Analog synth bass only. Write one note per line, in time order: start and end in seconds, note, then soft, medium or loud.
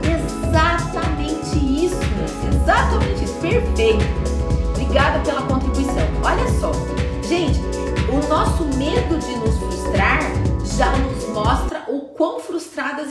0.00 0.45 F#1 medium
0.43 0.72 F#2 loud
0.78 1.09 F#1 loud
1.18 1.24 F#1 medium
1.53 1.83 F#1 loud
1.92 2.43 F#1 medium
2.42 2.71 C#2 loud
2.77 3.07 C#2 medium
3.16 3.22 C#2 medium
3.51 3.82 C#2 loud
3.90 4.41 C#2 medium
4.40 4.69 G#1 loud
4.75 5.06 C#2 medium
5.14 5.21 C#2 medium
5.49 5.80 C#2 loud
5.89 6.40 G#1 loud
6.38 6.67 B1 medium
6.73 7.04 B1 loud
7.13 7.19 B1 medium
7.48 7.78 B1 loud
7.87 8.38 B1 medium
8.37 8.66 F#1 loud
8.72 9.02 B1 loud
9.11 9.18 B1 medium
9.46 9.77 B1 loud
9.85 10.36 B1 medium
10.35 10.64 A2 loud
10.70 11.01 A1 loud
11.09 11.16 A1 medium
11.44 11.69 A1 loud